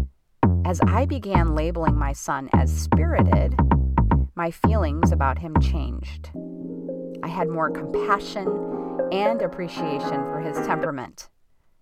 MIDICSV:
0, 0, Header, 1, 4, 480
1, 0, Start_track
1, 0, Tempo, 526316
1, 26, Time_signature, 4, 2, 24, 8
1, 9923, End_track
2, 0, Start_track
2, 0, Title_t, "Synth pluck"
2, 0, Program_c, 0, 84
2, 5798, Note_on_c, 0, 75, 111
2, 6278, Note_on_c, 0, 72, 101
2, 6286, Note_off_c, 0, 75, 0
2, 6759, Note_on_c, 0, 70, 96
2, 6766, Note_off_c, 0, 72, 0
2, 7239, Note_on_c, 0, 68, 90
2, 7246, Note_off_c, 0, 70, 0
2, 7709, Note_off_c, 0, 68, 0
2, 7720, Note_on_c, 0, 68, 96
2, 8200, Note_on_c, 0, 72, 96
2, 8207, Note_off_c, 0, 68, 0
2, 8304, Note_off_c, 0, 72, 0
2, 8441, Note_on_c, 0, 73, 86
2, 8550, Note_off_c, 0, 73, 0
2, 8565, Note_on_c, 0, 73, 78
2, 9357, Note_off_c, 0, 73, 0
2, 9879, Note_on_c, 0, 72, 82
2, 9923, Note_off_c, 0, 72, 0
2, 9923, End_track
3, 0, Start_track
3, 0, Title_t, "Grand piano"
3, 0, Program_c, 1, 0
3, 5783, Note_on_c, 1, 53, 73
3, 5788, Note_on_c, 1, 60, 64
3, 5794, Note_on_c, 1, 61, 63
3, 5799, Note_on_c, 1, 63, 65
3, 5804, Note_on_c, 1, 67, 75
3, 5949, Control_c, 1, 64, 127
3, 5979, Note_off_c, 1, 53, 0
3, 5981, Note_off_c, 1, 60, 0
3, 5984, Note_off_c, 1, 61, 0
3, 5986, Note_off_c, 1, 63, 0
3, 5989, Note_off_c, 1, 67, 0
3, 6023, Note_on_c, 1, 53, 68
3, 6029, Note_on_c, 1, 60, 63
3, 6034, Note_on_c, 1, 61, 64
3, 6039, Note_on_c, 1, 63, 61
3, 6043, Note_on_c, 1, 68, 60
3, 6094, Note_off_c, 1, 68, 0
3, 6101, Note_on_c, 1, 70, 74
3, 6794, Note_off_c, 1, 53, 0
3, 6797, Note_off_c, 1, 60, 0
3, 6800, Note_off_c, 1, 61, 0
3, 6802, Note_off_c, 1, 63, 0
3, 6833, Note_off_c, 1, 70, 0
3, 6984, Note_on_c, 1, 53, 74
3, 6989, Note_on_c, 1, 60, 66
3, 6994, Note_on_c, 1, 61, 64
3, 7000, Note_on_c, 1, 63, 67
3, 7005, Note_on_c, 1, 70, 80
3, 7565, Note_off_c, 1, 53, 0
3, 7567, Note_off_c, 1, 60, 0
3, 7570, Note_off_c, 1, 61, 0
3, 7573, Note_off_c, 1, 63, 0
3, 7575, Note_off_c, 1, 70, 0
3, 7705, Note_on_c, 1, 53, 72
3, 7710, Note_on_c, 1, 60, 65
3, 7715, Note_on_c, 1, 61, 66
3, 7720, Note_on_c, 1, 63, 66
3, 7726, Note_on_c, 1, 70, 79
3, 7899, Note_off_c, 1, 53, 0
3, 7902, Note_off_c, 1, 60, 0
3, 7904, Note_off_c, 1, 61, 0
3, 7907, Note_off_c, 1, 63, 0
3, 7910, Note_off_c, 1, 70, 0
3, 7944, Note_on_c, 1, 53, 68
3, 7950, Note_on_c, 1, 60, 63
3, 7954, Note_on_c, 1, 61, 61
3, 7960, Note_on_c, 1, 63, 66
3, 7965, Note_on_c, 1, 67, 78
3, 8715, Note_off_c, 1, 53, 0
3, 8718, Note_off_c, 1, 60, 0
3, 8720, Note_off_c, 1, 61, 0
3, 8723, Note_off_c, 1, 63, 0
3, 8725, Note_off_c, 1, 67, 0
3, 8904, Note_on_c, 1, 53, 70
3, 8909, Note_on_c, 1, 60, 67
3, 8913, Note_on_c, 1, 61, 67
3, 8919, Note_on_c, 1, 63, 67
3, 8924, Note_on_c, 1, 68, 83
3, 9145, Note_off_c, 1, 53, 0
3, 9145, Note_off_c, 1, 61, 0
3, 9145, Note_on_c, 1, 52, 91
3, 9147, Note_off_c, 1, 60, 0
3, 9151, Note_off_c, 1, 68, 0
3, 9151, Note_on_c, 1, 59, 78
3, 9153, Note_off_c, 1, 63, 0
3, 9157, Control_c, 1, 64, 0
3, 9158, Note_on_c, 1, 61, 84
3, 9165, Note_on_c, 1, 68, 98
3, 9316, Control_c, 1, 64, 127
3, 9533, Note_off_c, 1, 52, 0
3, 9536, Note_off_c, 1, 59, 0
3, 9540, Note_off_c, 1, 61, 0
3, 9543, Note_off_c, 1, 68, 0
3, 9625, Note_on_c, 1, 51, 86
3, 9631, Note_on_c, 1, 58, 81
3, 9636, Control_c, 1, 64, 0
3, 9638, Note_on_c, 1, 60, 79
3, 9645, Note_on_c, 1, 67, 96
3, 9793, Control_c, 1, 64, 127
3, 9819, Note_off_c, 1, 51, 0
3, 9822, Note_off_c, 1, 58, 0
3, 9826, Note_off_c, 1, 60, 0
3, 9829, Note_off_c, 1, 67, 0
3, 9862, Note_on_c, 1, 51, 68
3, 9869, Note_on_c, 1, 58, 65
3, 9876, Note_on_c, 1, 60, 64
3, 9882, Note_on_c, 1, 70, 77
3, 9923, Note_off_c, 1, 51, 0
3, 9923, Note_off_c, 1, 58, 0
3, 9923, Note_off_c, 1, 60, 0
3, 9923, Note_off_c, 1, 70, 0
3, 9923, End_track
4, 0, Start_track
4, 0, Title_t, "Log drum bass"
4, 0, Program_c, 2, 39
4, 391, Note_on_c, 2, 41, 99
4, 712, Note_off_c, 2, 41, 0
4, 747, Note_on_c, 2, 41, 106
4, 1076, Note_off_c, 2, 41, 0
4, 1227, Note_on_c, 2, 34, 100
4, 1670, Note_off_c, 2, 34, 0
4, 1707, Note_on_c, 2, 33, 111
4, 1923, Note_off_c, 2, 33, 0
4, 2311, Note_on_c, 2, 39, 99
4, 2632, Note_off_c, 2, 39, 0
4, 2665, Note_on_c, 2, 39, 104
4, 2882, Note_off_c, 2, 39, 0
4, 2906, Note_on_c, 2, 41, 97
4, 3019, Note_off_c, 2, 41, 0
4, 3031, Note_on_c, 2, 36, 101
4, 3248, Note_off_c, 2, 36, 0
4, 3270, Note_on_c, 2, 36, 91
4, 3375, Note_off_c, 2, 36, 0
4, 3386, Note_on_c, 2, 36, 100
4, 3603, Note_off_c, 2, 36, 0
4, 3626, Note_on_c, 2, 32, 98
4, 3739, Note_off_c, 2, 32, 0
4, 3751, Note_on_c, 2, 36, 96
4, 3855, Note_off_c, 2, 36, 0
4, 4230, Note_on_c, 2, 39, 103
4, 4552, Note_off_c, 2, 39, 0
4, 4586, Note_on_c, 2, 39, 104
4, 4916, Note_off_c, 2, 39, 0
4, 5066, Note_on_c, 2, 36, 89
4, 5546, Note_on_c, 2, 39, 93
4, 5559, Note_off_c, 2, 36, 0
4, 5763, Note_off_c, 2, 39, 0
4, 9923, End_track
0, 0, End_of_file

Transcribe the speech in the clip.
As I began labeling my son as spirited, my feelings about him changed. I had more compassion and appreciation for his temperament.